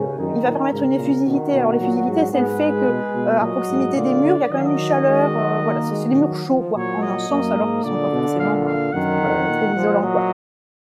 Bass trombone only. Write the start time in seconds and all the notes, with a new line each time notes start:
0.18 F#2
0.45 A#2
0.72 G#2
0.99 A#2
1.26 B2
1.53 B2
1.80 A#2
2.07 G#2
2.34 G#2
2.88 B2
3.14 B2
3.41 A#2
3.69 G#2
3.96 A#2
4.23 D3
4.51 D#3
6.75 A#2
7.30 F#2
7.57 G#2
7.85 A#2
8.13 B2
8.39 A#2
8.94 F#2
9.21 F2
9.48 A#2
10.02 A#2